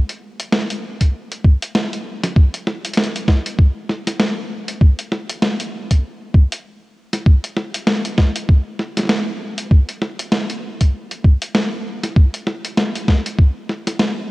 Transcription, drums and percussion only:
0.09 closed hi-hat medium
0.40 closed hi-hat medium
0.52 snare loud
0.70 closed hi-hat medium
1.01 kick medium
1.01 closed hi-hat medium
1.32 closed hi-hat soft
1.44 kick loud
1.62 closed hi-hat medium
1.75 snare loud
1.93 closed hi-hat soft
2.24 snare medium
2.24 closed hi-hat medium
2.36 kick loud
2.54 closed hi-hat medium
2.67 snare medium
2.85 closed hi-hat medium
2.94 snare loud
2.94 closed hi-hat medium
3.04 closed hi-hat soft
3.16 closed hi-hat medium
3.28 kick medium
3.28 snare medium
3.46 closed hi-hat medium
3.59 kick loud
3.90 snare soft
4.07 snare medium
4.07 closed hi-hat medium
4.20 snare loud
4.68 closed hi-hat medium
4.81 kick loud
4.99 closed hi-hat medium
5.12 snare medium
5.29 closed hi-hat medium
5.42 snare loud
5.60 closed hi-hat medium
5.91 kick medium
5.91 closed hi-hat medium
6.34 kick loud
6.52 closed hi-hat medium
7.13 snare medium
7.13 closed hi-hat medium
7.26 kick loud
7.44 closed hi-hat medium
7.57 snare medium
7.74 closed hi-hat medium
7.87 snare loud
8.05 closed hi-hat medium
8.18 kick medium
8.18 snare medium
8.36 closed hi-hat medium
8.49 kick loud
8.79 snare soft
8.97 snare soft
8.97 closed hi-hat medium
8.99 snare soft
9.03 snare soft
9.05 snare soft
9.07 snare soft
9.09 snare loud
9.58 closed hi-hat medium
9.71 kick loud
9.89 closed hi-hat medium
10.02 snare medium
10.19 closed hi-hat medium
10.32 snare loud
10.50 closed hi-hat medium
10.81 kick medium
10.81 closed hi-hat medium
11.11 closed hi-hat soft
11.24 kick loud
11.42 closed hi-hat medium
11.55 snare loud
12.03 snare soft
12.03 closed hi-hat medium
12.16 kick loud
12.34 closed hi-hat medium
12.47 snare medium
12.64 closed hi-hat medium
12.77 snare loud
12.95 closed hi-hat medium
13.08 kick medium
13.08 snare medium
13.26 closed hi-hat medium
13.38 kick loud
13.69 snare soft
13.87 snare soft
13.87 closed hi-hat medium
13.99 snare loud

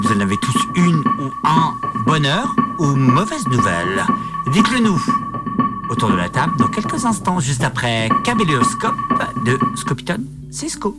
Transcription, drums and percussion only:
0.05 taiko medium
0.05 taiko high medium
0.05 high woodblock soft
0.31 high woodblock soft
0.42 taiko high soft
0.42 high woodblock soft
0.55 taiko low-mid medium
0.55 taiko high medium
0.55 high woodblock soft
0.70 taiko low-mid medium
0.81 taiko low-mid medium
0.81 taiko high soft
0.81 high woodblock soft
0.93 taiko high soft
0.93 high woodblock soft
1.05 taiko low-mid medium
1.05 taiko high medium
1.05 high woodblock soft
1.32 high woodblock soft
1.43 taiko low-mid medium
1.43 taiko high soft
1.43 high woodblock soft
1.56 taiko low-mid medium
1.56 taiko high medium
1.56 high woodblock soft
1.83 taiko low-mid medium
1.83 high woodblock soft
1.95 taiko high soft
1.95 high woodblock soft
2.07 taiko medium
2.07 taiko high medium
2.07 high woodblock soft
2.33 high woodblock soft
2.44 taiko high soft
2.44 high woodblock soft
2.58 taiko mid medium
2.58 taiko high medium
2.58 high woodblock medium
2.70 taiko mid medium
2.83 taiko mid medium
2.83 taiko high soft
2.83 high woodblock soft
2.95 taiko high soft
2.95 high woodblock soft
3.07 taiko mid medium
3.07 taiko high medium
3.07 high woodblock soft
3.33 high woodblock soft
3.45 taiko mid medium
3.45 taiko high soft
3.45 high woodblock soft
3.58 taiko mid medium
3.58 taiko high medium
3.58 high woodblock medium
3.83 taiko mid medium
3.83 high woodblock soft
3.96 taiko high soft
3.96 high woodblock soft
4.08 taiko medium
4.08 taiko low-mid medium
4.08 taiko high medium
4.08 high woodblock soft
4.34 high woodblock soft
4.47 taiko low-mid medium
4.47 high woodblock soft
4.58 taiko low-mid medium
4.58 taiko high medium
4.58 high woodblock medium
4.84 taiko low-mid medium
4.84 taiko high soft
4.84 high woodblock soft
4.96 taiko high medium
4.96 high woodblock soft
5.08 taiko low-mid medium
5.08 taiko high medium
5.08 high woodblock medium
5.22 taiko low-mid medium
5.34 taiko low-mid medium
5.34 high woodblock soft
5.46 taiko high soft
5.46 high woodblock soft
5.59 taiko low-mid medium
5.59 taiko high medium
5.59 high woodblock soft
5.84 high woodblock soft
5.97 taiko high medium
5.97 high woodblock soft
6.09 taiko medium
6.09 taiko low-mid medium
6.09 taiko mid medium
6.09 taiko high medium
6.09 high woodblock soft
6.34 taiko low-mid medium
6.34 taiko mid medium
6.34 high woodblock soft
6.47 taiko high medium
6.47 high woodblock soft
6.59 taiko low-mid medium
6.59 taiko mid medium
6.59 taiko high medium
6.59 high woodblock soft
6.84 taiko low-mid medium
6.84 taiko mid medium
6.84 taiko high soft
6.84 high woodblock soft
6.97 taiko high medium
6.97 high woodblock soft
7.09 taiko low-mid medium
7.09 taiko mid medium
7.21 taiko low-mid medium
7.21 taiko mid medium
7.34 taiko low-mid medium
7.34 taiko mid medium
7.60 taiko low-mid medium
7.60 taiko mid medium
7.98 taiko low-mid medium
7.98 taiko mid medium
8.10 taiko loud
8.10 taiko low-mid medium
8.10 taiko high medium
8.10 high woodblock medium
8.24 taiko low-mid medium
8.24 taiko high soft
8.36 taiko low-mid medium
8.36 taiko high medium
8.36 high woodblock soft
8.48 taiko low-mid medium
8.48 taiko high soft
8.48 high woodblock soft
8.61 taiko low-mid medium
8.61 taiko high medium
8.61 high woodblock medium
8.74 taiko high soft
8.86 taiko low-mid medium
8.86 taiko high medium
8.86 high woodblock soft
8.98 taiko high soft
8.98 high woodblock soft
9.10 taiko loud
9.10 taiko low-mid loud
9.10 taiko high medium
9.10 high woodblock medium
9.36 taiko low-mid medium
9.36 taiko high soft
9.36 high woodblock soft
9.48 taiko low-mid medium
9.48 taiko high soft
9.48 high woodblock soft
9.60 taiko low-mid medium
9.60 taiko high medium
9.60 high woodblock medium
9.74 taiko high soft
9.86 taiko high soft
9.86 high woodblock soft

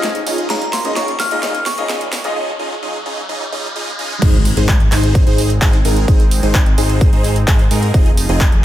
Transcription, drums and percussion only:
0.03 snare medium
0.03 closed hi-hat medium
0.15 closed hi-hat soft
0.27 open hi-hat loud
0.38 closed hi-hat soft
0.50 snare medium
0.50 closed hi-hat medium
0.62 closed hi-hat soft
0.73 snare medium
0.73 open hi-hat loud
0.85 closed hi-hat soft
0.96 snare medium
0.96 closed hi-hat medium
1.08 closed hi-hat soft
1.20 snare medium
1.20 open hi-hat loud
1.31 closed hi-hat soft
1.43 snare medium
1.43 closed hi-hat medium
1.55 closed hi-hat soft
1.66 snare medium
1.66 open hi-hat loud
1.78 closed hi-hat soft
1.89 snare medium
1.89 closed hi-hat medium
2.01 closed hi-hat soft
2.13 snare medium
2.13 open hi-hat loud
2.24 closed hi-hat soft
4.22 kick loud
4.22 closed hi-hat medium
4.22 crash loud
4.34 closed hi-hat soft
4.45 open hi-hat loud
4.57 closed hi-hat soft
4.69 kick loud
4.69 clap loud
4.69 closed hi-hat medium
4.80 closed hi-hat soft
4.92 clap medium
4.92 open hi-hat loud
5.04 closed hi-hat soft
5.15 kick loud
5.15 closed hi-hat medium
5.27 closed hi-hat soft
5.38 open hi-hat loud
5.50 closed hi-hat soft
5.62 kick loud
5.62 clap loud
5.62 closed hi-hat medium
5.73 closed hi-hat soft
5.85 open hi-hat loud
5.97 closed hi-hat soft
6.08 kick loud
6.08 closed hi-hat medium
6.20 closed hi-hat soft
6.31 open hi-hat loud
6.43 closed hi-hat soft
6.55 kick loud
6.55 clap loud
6.55 closed hi-hat medium
6.66 closed hi-hat soft
6.78 open hi-hat loud
6.90 closed hi-hat soft
7.01 kick loud
7.01 closed hi-hat medium
7.13 closed hi-hat soft
7.24 open hi-hat loud
7.36 closed hi-hat soft
7.48 kick loud
7.48 clap loud
7.48 closed hi-hat medium
7.59 closed hi-hat soft
7.71 open hi-hat loud
7.83 closed hi-hat soft
7.94 kick loud
7.94 closed hi-hat medium
8.06 closed hi-hat soft
8.17 open hi-hat loud
8.29 closed hi-hat soft
8.41 kick loud
8.41 clap loud
8.41 closed hi-hat medium
8.52 closed hi-hat soft

